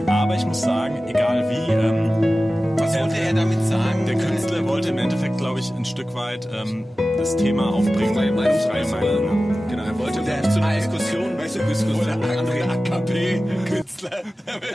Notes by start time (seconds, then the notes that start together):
0.08 G#2 F#5
0.22 E4
0.36 B3
0.50 B4
0.63 B3 E5
0.76 E4
0.89 B4
1.03 A4
1.15 B4 D#5
1.28 B3
1.41 B4
1.54 E4
1.68 A2 C#5
1.83 E4
1.96 E3
2.09 E4
2.22 E3 C#5
2.37 E4
2.49 E3
2.63 D#3
2.77 E4 E5
2.91 E3
3.04 E4
3.16 E3
3.31 A2
3.44 F#4
3.57 E4
3.72 F#3
3.84 E4 C5
4.00 F#4
4.14 E4
4.28 D#4
4.43 E4 C#5
4.58 F#3
4.72 E4
4.88 F#4
5.00 B2 F#3 D#4
5.05 B4
6.98 E2 B4
7.18 E4
7.38 G#3
7.57 F#3
7.77 G#3
7.87 C#5
7.96 A3
8.02 A4
8.16 G#3 B4
8.35 E4
8.45 D#5
8.55 B2
8.73 E2 C#5
8.93 F#4
9.02 B4
9.13 A3
9.30 G#3 A4
9.50 A3
9.67 B3
9.86 A3
10.07 F#4
10.26 C#3
10.44 G#2 E5
10.63 E4
10.81 B3
10.99 A3 C#5
11.19 B3
11.39 C#4
11.60 A2 C5
11.79 A3
12.01 A3 E4
12.22 B2 B4
12.43 D#4
12.64 F#3
12.86 E3
13.07 F#3
13.29 G#3
13.50 F#3
13.70 D#4